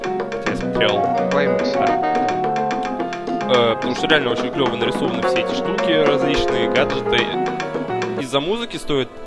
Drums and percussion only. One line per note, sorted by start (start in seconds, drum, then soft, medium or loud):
0.04 high bongo soft
0.04 high conga soft
0.04 high timbale medium
0.18 high bongo medium
0.18 high conga soft
0.32 high bongo soft
0.32 high conga soft
0.32 high timbale medium
0.46 high bongo medium
0.46 low bongo medium
0.46 high conga medium
0.46 high timbale medium
0.46 low timbale medium
0.61 high bongo soft
0.61 high conga medium
0.61 high timbale medium
0.75 high bongo medium
0.75 high conga soft
0.89 high bongo soft
0.89 high conga soft
0.89 high timbale medium
1.04 high bongo medium
1.04 high conga medium
1.18 high bongo soft
1.18 high conga soft
1.18 high timbale medium
1.31 high bongo medium
1.31 high conga soft
1.31 high timbale medium
1.46 high conga soft
1.59 high bongo medium
1.59 low bongo medium
1.59 high conga medium
1.59 high timbale medium
1.74 high bongo soft
1.74 high conga medium
1.74 high timbale medium
1.87 high bongo medium
1.87 high conga soft
1.87 high timbale medium
2.03 high conga soft
2.15 high bongo medium
2.15 high conga medium
2.15 high timbale medium
2.29 high bongo soft
2.29 high conga soft
2.29 high timbale medium
2.43 high bongo medium
2.43 high conga soft
2.56 high bongo soft
2.56 high conga soft
2.56 high timbale medium
2.71 high bongo medium
2.71 low bongo medium
2.71 high conga medium
2.71 high timbale medium
2.85 high bongo soft
2.85 high conga medium
2.85 high timbale medium
2.99 high bongo medium
2.99 high conga soft
3.13 high bongo soft
3.13 high conga soft
3.13 high timbale medium
3.27 high bongo medium
3.27 high conga loud
3.41 high bongo soft
3.41 high conga soft
3.41 high timbale medium
3.54 high bongo medium
3.54 high conga soft
3.54 high timbale medium
3.69 high conga soft
3.82 high bongo medium
3.82 low bongo medium
3.82 high conga medium
3.82 high timbale medium
3.96 high bongo soft
3.96 high conga medium
3.96 high timbale medium
4.10 high bongo medium
4.10 high conga soft
4.10 high timbale medium
4.21 high bongo medium
4.21 high conga soft
4.30 high bongo medium
4.38 high bongo medium
4.38 high conga medium
4.38 low timbale medium
4.53 high conga soft
4.58 low bongo medium
4.66 high conga soft
4.66 low timbale medium
4.81 high conga soft
4.81 low timbale medium
4.86 low bongo medium
4.95 high conga medium
4.95 low timbale medium
5.04 low bongo medium
5.04 low timbale medium
5.09 high conga medium
5.14 low bongo medium
5.23 high bongo medium
5.23 high conga soft
5.23 high timbale medium
5.36 high bongo soft
5.36 high conga soft
5.36 high timbale medium
5.49 high bongo medium
5.49 high conga medium
5.49 low timbale medium
5.66 high conga soft
5.78 high bongo medium
5.78 high conga soft
5.78 low conga medium
5.78 high timbale medium
5.92 high bongo soft
5.92 high conga soft
6.06 high bongo medium
6.06 low bongo medium
6.06 high conga medium
6.06 high timbale medium
6.06 low timbale medium
6.22 high bongo soft
6.22 high conga medium
6.34 high bongo medium
6.34 high conga soft
6.34 high timbale medium
6.48 high conga soft
6.48 high timbale medium
6.63 high bongo medium
6.63 high conga medium
6.63 low timbale medium
6.76 high bongo soft
6.76 high conga soft
6.76 high timbale medium
6.90 high bongo medium
6.90 high conga soft
6.90 high timbale medium
7.05 high bongo soft
7.05 high conga soft
7.18 high bongo medium
7.18 low bongo medium
7.18 high conga soft
7.18 high timbale loud
7.18 low timbale medium
7.33 high bongo soft
7.33 high conga medium
7.46 high bongo medium
7.46 high conga soft
7.46 high timbale medium
7.60 high bongo soft
7.60 high conga soft
7.60 high timbale loud
7.74 high bongo medium
7.74 high conga medium
7.74 low timbale medium
7.88 high conga soft
8.02 high bongo medium
8.02 high conga soft
8.02 low conga medium
8.02 high timbale medium
8.16 high bongo soft
8.16 high conga soft
8.16 low conga medium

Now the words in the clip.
Хотя я смотрел, В IMAX, Да. да. э, потому что реально очень клево нарисованы все эти штуки, различные гаджеты. Из-за музыки стоит